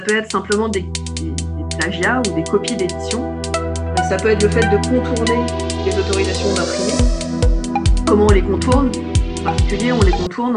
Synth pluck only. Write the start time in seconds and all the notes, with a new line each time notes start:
3.54 E5
3.97 F#5
4.62 G5
5.27 B5
6.99 B3 B4
7.42 B3 B4
8.07 E4 E5
8.72 B3 B4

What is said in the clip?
peut être simplement des des, plagiats ou des copies d'édition. Euh, ça peut être le fait de contourner les autorisations d'imprimer. Comment on les contourne? En particulier, on les contourne